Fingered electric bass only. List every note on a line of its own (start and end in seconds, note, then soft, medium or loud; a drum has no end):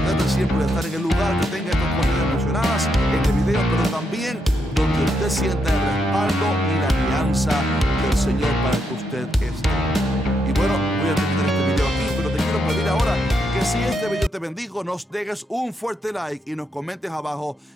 0.00 0.18 D#2 medium
0.19 0.48 C2 medium
0.50 0.78 C2 medium
1.11 1.39 F2 medium
1.41 muted fingered electric bass stroke soft
1.73 2.01 D#2 medium
2.03 2.31 C2 medium
2.32 2.61 C2 medium
2.64 2.92 D#2 medium
2.94 3.22 C2 medium
3.24 3.52 C2 medium
3.55 3.83 A#1 medium
4.77 5.05 D#2 medium
5.07 5.35 C2 medium
5.37 5.66 C2 medium
5.68 6.25 G2 medium
6.29 6.86 F#2 medium
6.90 7.18 C2 medium
7.20 7.49 C2 medium
7.51 7.79 D#2 medium
7.81 8.10 C2 medium
8.12 8.40 C2 medium
8.43 8.71 A#1 medium
9.64 9.93 D#2 medium
9.94 10.23 C2 medium
10.25 10.53 C2 medium
10.56 11.13 G2 medium
11.17 11.74 F#2 medium
11.78 12.06 C2 medium
12.08 12.37 C2 medium
12.39 12.96 D#2 medium
12.99 13.28 C2 medium
13.30 13.87 A#1 medium
13.92 muted fingered electric bass stroke soft